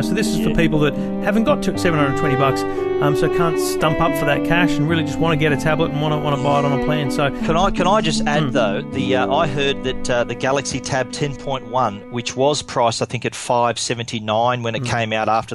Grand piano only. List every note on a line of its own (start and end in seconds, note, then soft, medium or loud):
0.00 1.71 G2 soft
0.00 0.97 G3 soft
0.00 0.73 C4 soft
0.00 0.03 D#4 soft
0.00 0.40 D#4 soft
0.00 0.17 G4 soft
0.26 0.63 G4 soft
0.50 0.87 D#4 soft
0.73 1.12 C4 soft
0.97 1.38 G3 soft
1.23 1.64 C4 soft
1.49 1.74 G3 soft
1.74 4.85 G2 soft
2.00 2.41 D3 soft
2.26 2.67 B3 soft
2.51 2.92 D4 soft
2.77 3.19 G4 soft
3.03 3.44 D4 soft
3.29 3.70 G4 soft
3.54 3.96 D4 soft
3.81 4.23 B3 soft
4.07 4.50 D3 soft
4.34 4.78 B3 soft
4.62 4.89 D3 soft
4.89 8.86 G2 soft
5.18 5.65 D3 soft
5.48 5.95 A3 soft
5.78 6.26 D4 soft
6.07 6.58 F#4 soft
6.39 6.91 D4 soft
6.71 7.25 F#4 soft
7.05 7.61 D4 soft
7.40 7.99 A3 soft
7.77 8.38 D3 soft
8.16 8.76 A3 soft
8.54 8.91 D3 soft
8.92 12.47 G2 soft
8.99 12.54 G3 soft
9.06 12.61 D4 soft
9.13 12.68 G4 soft
9.20 12.75 D5 soft